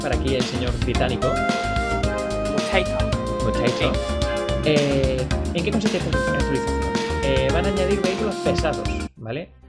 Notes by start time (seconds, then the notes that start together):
Already playing: C#3 F3 G#3 C4 D#4 F4
0.01 closed hi-hat
0.13 D#2, muted clean electric guitar stroke, kick, closed hi-hat
0.27 G#3, closed hi-hat
0.40 snare
0.55 F2 A#3, closed hi-hat
0.67 D#1, muted clean electric guitar stroke, kick, open hi-hat
0.82 E1 C4, kick, closed hi-hat
0.94 F1 C3 G#3 C4 D#4 F4 G4, kick, closed hi-hat
1.09 D#4 G4 A#4, closed hi-hat
1.22 F1 F5, muted clean electric guitar stroke, closed hi-hat
1.36 C4 D#4 G#4 C5, closed hi-hat
1.49 C4 G#4 C5, snare
1.64 G#1 C4, closed hi-hat
1.76 G#3 C4 D#4 G4 A#4, muted clean electric guitar stroke, kick, open hi-hat
1.90 A#1 G#3 A#3 C4 D#4 G4, closed hi-hat
2.03 G#3 C4 G#4 C5 D#5, kick, closed hi-hat
2.18 closed hi-hat
2.30 G#1, muted clean electric guitar stroke, closed hi-hat
2.45 G#3, closed hi-hat
2.58 snare
2.72 A#1 A#3, closed hi-hat
2.85 G#1, muted clean electric guitar stroke, closed hi-hat
3.00 A1 C4, kick, closed hi-hat
3.12 A#1 G#3 A#3 C4 D4 F4 C5, kick, closed hi-hat
3.27 F4 G#4 C5, closed hi-hat
3.40 A#1, muted clean electric guitar stroke, closed hi-hat
3.54 G#3 C4 D4 F4 A#4, closed hi-hat
3.67 F4 G#4 C5, snare
3.82 C2 C4, closed hi-hat
3.94 F4 G#4 D5, muted clean electric guitar stroke, kick, open hi-hat
4.08 D2 G#3 A#3 C4 D4 F4, closed hi-hat
4.22 G#3 F4 G#4 C5, kick, closed hi-hat
4.37 closed hi-hat
4.49 C2, muted clean electric guitar stroke, kick, closed hi-hat
4.63 G#3, closed hi-hat
4.76 snare
4.91 D2 A#3, closed hi-hat
5.04 C#2, muted clean electric guitar stroke, kick, closed hi-hat
5.18 D2 C4, closed hi-hat
5.30 D#2 C#3 D#3 G#3 A#3 C#4 D#4 F4, kick, closed hi-hat
5.45 closed hi-hat
5.58 D#2, muted clean electric guitar stroke, closed hi-hat
5.72 C#4, closed hi-hat
5.86 snare
6.00 C#2 C4, closed hi-hat
6.12 G#3 A#3 C#4 F4 C5, muted clean electric guitar stroke, kick, open hi-hat
6.27 D#2 G#3 A#3 C#4 E4, closed hi-hat
6.35 F4
6.40 G#3 A#4, kick, closed hi-hat
6.55 closed hi-hat
6.67 C#2, muted clean electric guitar stroke, closed hi-hat
6.82 G#3, closed hi-hat
6.95 snare
7.09 D#2 A#3, closed hi-hat
7.22 B1, muted clean electric guitar stroke, closed hi-hat
7.36 C2 C4, kick, closed hi-hat
7.49 C#2 F3 G#3 C4 C#4 D#4 F4 G#4, kick, closed hi-hat
7.64 closed hi-hat
7.76 C#2, muted clean electric guitar stroke, closed hi-hat
7.91 G#3 C4 D#4 F4 G4, closed hi-hat
8.04 F4, snare
8.18 D#2 C4, closed hi-hat
8.31 muted clean electric guitar stroke, open hi-hat
8.45 F2 G#3 A#3 C4 D#4 F4, closed hi-hat
8.58 G#3, kick, closed hi-hat
8.73 closed hi-hat
8.85 D#2, muted clean electric guitar stroke, kick, closed hi-hat
9.00 A#3, closed hi-hat